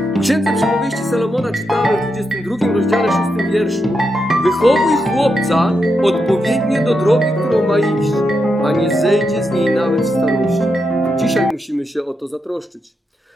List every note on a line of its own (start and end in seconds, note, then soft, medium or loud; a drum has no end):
0.00 0.11 C2 medium
0.00 0.14 A#3 medium
0.00 0.14 D4 medium
0.00 0.14 E4 medium
0.15 0.59 G2 loud
0.46 0.60 A#3 soft
0.46 0.60 D4 soft
0.46 0.60 E4 medium
0.46 0.62 A4 medium
0.46 0.61 A5 medium
0.46 claves medium
0.62 1.33 D2 medium
0.62 0.77 A#4 medium
0.62 0.77 E5 medium
0.62 0.77 G5 medium
0.62 0.77 A#5 medium
0.92 1.13 F#3 medium
0.92 1.13 C#4 soft
0.92 1.13 E4 medium
0.92 claves medium
1.38 1.81 A1 medium
1.54 claves medium
1.70 1.84 G#4 medium
1.70 1.84 G#5 medium
1.84 2.55 C2 medium
1.84 2.00 A4 medium
1.84 2.00 D5 medium
1.84 2.00 F#5 medium
1.84 2.00 A5 medium
1.84 claves medium
2.31 claves medium
2.61 3.04 G2 medium
2.61 3.34 A#3 medium
2.61 3.34 D4 medium
2.61 3.35 E4 medium
2.92 3.07 C5 medium
2.92 3.07 E5 medium
2.92 3.07 G5 medium
2.92 3.07 C6 loud
2.92 claves medium
3.07 3.78 F2 medium
3.07 3.17 D5 medium
3.07 3.17 G5 medium
3.07 3.17 A#5 medium
3.07 3.17 D6 loud
3.38 3.82 G3 medium
3.38 3.82 A3 soft
3.38 3.82 E4 medium
3.38 claves medium
3.84 4.27 C2 medium
3.95 3.97 G#5 medium
3.99 4.14 A5 loud
3.99 claves medium
4.15 4.29 C6 medium
4.30 5.01 E2 loud
4.30 4.45 D6 loud
4.30 claves medium
4.45 4.60 B5 medium
4.60 5.04 G3 medium
4.60 5.04 A#3 medium
4.60 5.04 D4 medium
4.60 4.76 C6 loud
4.76 4.91 A#5 loud
4.76 claves medium
4.92 5.06 A5 medium
5.05 5.49 C2 loud
5.05 5.71 G5 medium
5.20 5.64 E3 medium
5.20 5.65 A#3 medium
5.20 5.65 D4 medium
5.37 claves medium
5.52 6.23 F2 medium
5.69 5.83 F3 medium
5.69 5.84 A4 medium
5.83 6.41 A3 medium
5.83 6.41 C5 medium
5.83 claves medium
5.99 6.11 C4 medium
5.99 6.11 C5 medium
6.14 6.26 E3 medium
6.14 6.27 E4 medium
6.28 6.72 C2 medium
6.28 6.54 A3 medium
6.28 6.54 A4 medium
6.45 6.59 C4 medium
6.45 6.59 E5 medium
6.45 claves medium
6.60 6.89 A3 medium
6.60 6.85 C4 medium
6.60 6.85 C5 medium
6.60 6.89 D5 medium
6.75 7.46 D#2 medium
6.75 claves medium
6.90 7.03 F#3 medium
6.90 7.03 F#4 medium
7.05 7.30 D#3 medium
7.05 7.31 D#4 medium
7.05 7.14 D#5 medium
7.09 7.15 A#3 medium
7.22 7.37 A#3 medium
7.22 7.36 C#5 medium
7.22 claves medium
7.36 7.49 F#3 medium
7.36 7.45 F#3 medium
7.36 7.49 F#4 medium
7.36 7.45 C5 medium
7.51 7.95 G#1 medium
7.51 7.67 F#3 medium
7.51 7.77 D#4 medium
7.51 7.68 A#4 medium
7.51 7.77 D#5 medium
7.68 8.11 D#3 medium
7.68 8.11 G#4 medium
7.83 8.08 G#3 medium
7.83 8.08 G#4 medium
7.83 claves medium
7.97 8.69 C#2 medium
8.13 8.28 F3 medium
8.13 8.39 C#4 medium
8.13 8.28 G#4 medium
8.13 8.38 C#5 medium
8.29 8.72 G#3 medium
8.29 8.77 C5 medium
8.29 claves medium
8.43 8.56 G#3 medium
8.43 8.57 G#4 medium
8.59 8.72 C#3 medium
8.59 8.72 C#4 medium
8.74 9.18 G#1 medium
8.74 9.00 F3 medium
8.74 8.90 A#3 medium
8.74 9.00 F4 medium
8.74 8.90 C#5 medium
8.90 9.05 C4 medium
8.90 9.07 D#5 medium
8.90 claves medium
9.04 9.30 G#3 medium
9.04 9.35 G#3 medium
9.04 9.30 G#4 medium
9.04 9.35 C#5 medium
9.21 9.93 C2 medium
9.21 claves medium
9.36 9.49 E3 medium
9.36 9.49 E4 medium
9.51 9.77 C3 medium
9.51 9.81 G3 medium
9.51 9.77 C4 medium
9.51 9.81 C5 medium
9.67 claves medium
9.82 9.95 E3 medium
9.82 9.97 G3 medium
9.82 9.96 E4 medium
9.82 9.99 A#4 medium
9.98 10.41 C2 medium
9.98 10.12 A3 medium
9.98 10.23 C4 medium
9.98 10.24 C5 medium
9.98 10.13 C5 medium
10.14 10.57 C4 medium
10.14 10.62 E5 medium
10.28 10.54 G3 medium
10.28 10.54 G4 medium
10.28 claves medium
10.44 11.16 F2 medium
10.59 10.67 A3 medium
10.59 10.85 C4 medium
10.59 10.85 C5 medium
10.59 10.68 C5 medium
10.75 11.33 C4 medium
10.75 11.39 E5 medium
10.75 claves medium
10.90 11.03 F3 medium
10.90 11.03 F4 medium
11.05 11.18 C3 medium
11.05 11.18 C4 medium
11.21 11.50 C2 medium
11.21 11.46 E3 medium
11.21 11.47 E4 medium
11.36 11.50 E4 medium
11.36 11.50 G5 medium
11.36 claves medium